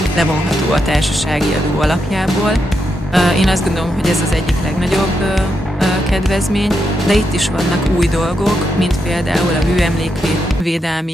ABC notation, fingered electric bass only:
X:1
M:4/4
L:1/8
Q:"Swing" 1/4=136
K:Flyd
V:1 name="Fingered electric bass" clef=bass
G,,, G,,, C,,2 G,,, G,,, G,,,2 | G,,, G,,, C,,2 G,,, G,,, G,,, F,,, | F,,, F,,, A,,,2 F,,, F,,, F,,,2 | G,,, G,,, C,,2 G,,, G,,, G,,,2 |
G,,, G,,, C,,2 G,,, G,,, G,,,2 | G,,, G,,, C,,2 G,,, G,,, G,,, F,,, |]